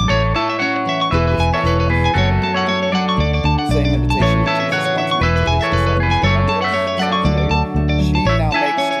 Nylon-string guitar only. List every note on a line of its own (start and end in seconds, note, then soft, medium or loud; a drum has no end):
0.00 0.61 A3 medium
0.09 1.10 A2 medium
0.35 1.10 E4 medium
0.61 1.10 C#4 medium
0.85 1.11 E3 medium
1.12 2.15 E3 medium
1.12 1.88 B3 medium
1.12 1.64 E4 medium
1.12 1.39 G#4 medium
1.65 2.13 E4 medium
1.89 2.12 B3 medium
2.15 3.18 F#2 medium
2.15 2.91 F#3 medium
2.15 2.41 A3 medium
2.42 2.65 A3 medium
2.66 3.67 A3 medium
2.92 3.15 F#3 medium
3.17 4.16 D3 medium
3.43 4.17 D4 medium
3.68 4.20 A3 medium
3.93 4.16 F#3 medium
4.19 5.18 A2 medium
4.19 5.20 E3 medium
4.19 5.19 C#4 medium
4.19 4.45 E4 medium
4.19 5.20 A4 medium
4.46 5.19 E4 medium
4.69 4.95 C#3 medium
4.95 5.21 D3 medium
5.21 6.23 E3 medium
5.46 6.20 G#4 medium
5.72 6.20 E4 medium
5.97 6.20 B3 medium
6.22 7.24 F#2 medium
6.48 muted nylon-string guitar stroke medium
6.72 7.24 A3 medium
6.97 7.21 F#3 medium
7.23 8.23 D3 medium
7.23 7.98 F#3 medium
7.23 7.75 A3 medium
7.23 7.49 D4 medium
7.23 8.27 F#4 medium
7.50 8.23 D4 medium
7.76 8.77 A3 medium
7.99 8.22 F#3 medium
8.25 muted nylon-string guitar stroke medium
8.51 9.00 E4 medium
8.77 9.00 C#4 medium